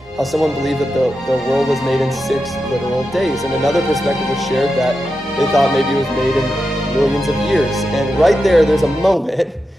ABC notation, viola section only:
X:1
M:3/4
L:1/8
Q:1/4=60
K:Fm
V:1 name="Viola section"
A2 B c d A | B2 c d e2 | c B c A B c |]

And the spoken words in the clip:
how someone believed that the, the world was made in six literal days. And another perspective was shared that they thought maybe it was made in millions of years. And right there, there's a moment